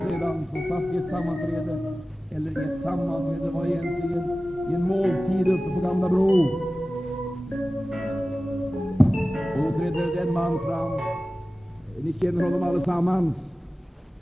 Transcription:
Already playing: hollow-body jazz guitar D#4, tonewheel organ G#4
0.12 tonewheel organ G#1 F#4
0.54 tonewheel organ G#1 F#4
0.73 tonewheel organ C2
1.08 tonewheel organ D4
1.18 tonewheel organ D#4
1.35 tonewheel organ A#1 D#4
1.96 tonewheel organ G#1
2.56 tonewheel organ C#2 C4 C#4
3.00 tonewheel organ C#2
3.19 tonewheel organ D#2
3.80 tonewheel organ F2 F4
4.42 tonewheel organ C#2
4.85 tonewheel organ F#4
5.03 tonewheel organ B1, hollow-body jazz guitar B3 D4 C#5
5.46 tonewheel organ G#4
5.64 tonewheel organ F#2
6.07 tonewheel organ A4
6.26 tonewheel organ E2 B4
6.87 tonewheel organ B2
7.49 tonewheel organ A2 C#4
7.92 hollow-body jazz guitar G#3 C#4 E4
8.10 tonewheel organ G#2
8.72 tonewheel organ F#2 G#4
9.14 tonewheel organ A4
9.33 tonewheel organ E2, hollow-body jazz guitar G#3 C#4 E4
9.75 tonewheel organ G#4
9.93 tonewheel organ D#2 A#4
10.55 tonewheel organ A#1 C#5
10.98 hollow-body jazz guitar F#4 A4
11.16 tonewheel organ G#1
11.77 tonewheel organ A1
12.39 tonewheel organ C#2 C#4

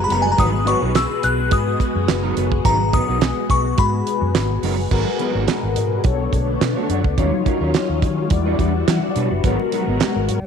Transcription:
Already playing: string machine B2 G#3 B3 F#4, analog polysynth B3 F#4 G#4 B4
0.04 synth bell B5
0.10 fingered electric bass F#1, clean electric guitar F#3 B3 D#4 A#4, synth bell A#5, closed hi-hat
0.22 synth bell G#5, muted clean electric guitar stroke
0.32 synth bell A#5
0.38 fingered electric bass G#1, clean electric guitar F#3 B3 D#4 A#4, analog polysynth B3 F#4 G#4 B4, synth bell D#6, kick, closed hi-hat
0.53 muted clean electric guitar stroke
0.66 clean electric guitar F#3 B3 D#4 B4, synth bell C#6, closed hi-hat
0.81 fingered electric bass B1, clean electric guitar F#3 B3 D#4 A#4
0.95 synth bell E6, snare, clap, closed hi-hat
1.10 muted clean electric guitar stroke
1.23 fingered electric bass B1, synth bell F#6, closed hi-hat
1.38 muted clean electric guitar stroke
1.51 fingered electric bass G#2, synth bell D#6, muted clean electric guitar stroke, kick, closed hi-hat
1.66 muted clean electric guitar stroke
1.80 kick, closed hi-hat
1.95 fingered electric bass F#2, muted clean electric guitar stroke
2.08 fingered electric bass F#1, muted clean electric guitar stroke, snare, clap, closed hi-hat
2.23 clean electric guitar F#3 B3 D#4 A#4
2.36 fingered electric bass F#1, clean electric guitar F#3 B3 D#4 A#4, closed hi-hat
2.52 muted clean electric guitar stroke, kick
2.65 fingered electric bass G#1, clean electric guitar F#3 B3 D#4 A#4, synth bell A#5, kick, closed hi-hat
2.80 muted clean electric guitar stroke
2.93 clean electric guitar F#3 B3 D#4 A#4, synth bell D#6, kick, closed hi-hat
3.08 fingered electric bass B1, clean electric guitar F#3 B3 D#4 A#4
3.21 muted clean electric guitar stroke, snare, clap, closed hi-hat
3.36 muted clean electric guitar stroke
3.50 fingered electric bass B1, synth bell C#6, kick, closed hi-hat
3.64 muted clean electric guitar stroke
3.78 fingered electric bass G#2, synth bell B5, muted clean electric guitar stroke, kick, closed hi-hat
3.93 muted clean electric guitar stroke
4.07 closed hi-hat
4.21 fingered electric bass F#2, muted clean electric guitar stroke
4.35 fingered electric bass G#1, muted clean electric guitar stroke, snare, clap, closed hi-hat
4.49 muted clean electric guitar stroke
4.63 fingered electric bass F#1, clean electric guitar F#3 B3 D#4 A#4, open hi-hat
4.78 muted clean electric guitar stroke
4.90 fingered electric bass G#1, string machine A#2 B2 G#3 F#4, clean electric guitar F#3 B3 D#4 A#4, analog polysynth F#4 G#4 A#4 B4, kick, crash
5.06 muted clean electric guitar stroke
5.19 clean electric guitar F#3 B3 D#4 B4, closed hi-hat
5.34 fingered electric bass G#1, clean electric guitar F#3 B3 D#4 A#4
5.48 snare, clap, closed hi-hat
5.63 fingered electric bass G#1, muted clean electric guitar stroke
5.76 fingered electric bass G#2, closed hi-hat
5.91 muted clean electric guitar stroke
6.04 fingered electric bass B1, string machine D3 A3 B3 D4, analog polysynth B3 D4 A4 C#5, muted clean electric guitar stroke, kick, closed hi-hat
6.20 muted clean electric guitar stroke
6.33 fingered electric bass B1, kick, closed hi-hat
6.48 muted clean electric guitar stroke
6.61 fingered electric bass B2, muted clean electric guitar stroke, snare, clap, closed hi-hat
6.76 clean electric guitar A3 D4 F#4 C#5, analog polysynth A5
6.89 fingered electric bass F#2, clean electric guitar A3 D4 F#4 C#5, analog polysynth F#5, closed hi-hat
7.04 fingered electric bass C#2, analog polysynth D5, muted clean electric guitar stroke, kick
7.17 fingered electric bass D#2, string machine D#3 F#3 C#4 F4, analog polysynth F#3 D#4 F4 C#5, clean electric guitar F#3 C#4 F4 A#4, kick, closed hi-hat
7.33 muted clean electric guitar stroke
7.46 clean electric guitar F#3 C#4 F4 A#4, kick, closed hi-hat
7.60 fingered electric bass D#2, clean electric guitar F#3 C#4 F4 A#4
7.74 muted clean electric guitar stroke, snare, clap, closed hi-hat
7.89 fingered electric bass D#2, muted clean electric guitar stroke
8.02 fingered electric bass D#3, kick, closed hi-hat
8.18 muted clean electric guitar stroke
8.30 fingered electric bass E2, string machine E3 G3 D4 F#4, analog polysynth G3 E4 F#4 D5, muted clean electric guitar stroke, kick, closed hi-hat
8.46 clean electric guitar G3 D4 F#4 B4
8.59 fingered electric bass E2, clean electric guitar G3 D4 F#4 B4, kick, closed hi-hat
8.74 muted clean electric guitar stroke
8.87 fingered electric bass E3, analog polysynth F#5, muted clean electric guitar stroke, snare, clap, closed hi-hat
9.02 analog polysynth D5, muted clean electric guitar stroke
9.16 fingered electric bass B2, clean electric guitar G3 D4 F#4 B4, closed hi-hat
9.31 fingered electric bass F#1, analog polysynth B4, muted clean electric guitar stroke
9.43 fingered electric bass G#1, string machine B2 G#3 F#4 A#4, clean electric guitar F#3 B3 D#4 A#4, analog polysynth G#3 B3 F#4 A#4, kick, closed hi-hat
9.59 muted clean electric guitar stroke
9.72 clean electric guitar F#3 B3 D#4 B4, closed hi-hat
9.87 fingered electric bass G#1, clean electric guitar F#3 B3 D#4 A#4
10.00 snare, clap, closed hi-hat
10.15 fingered electric bass G#1, muted clean electric guitar stroke
10.29 fingered electric bass G#2, closed hi-hat

